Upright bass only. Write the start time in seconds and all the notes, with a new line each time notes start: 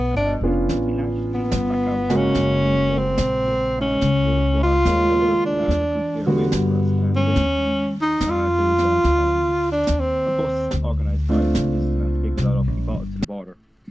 Already playing: B1
0.14 G1
0.41 F1
0.69 A1
1.52 G1
2.35 F#1
3.19 A#1
4.02 C#2
4.85 D#2
5.68 E2
6.53 G2
7.36 D#2
8.20 F2
9.04 D2
9.89 D#2
10.73 D2
11.55 C#2
12.39 C2
12.67 A#1
12.94 G1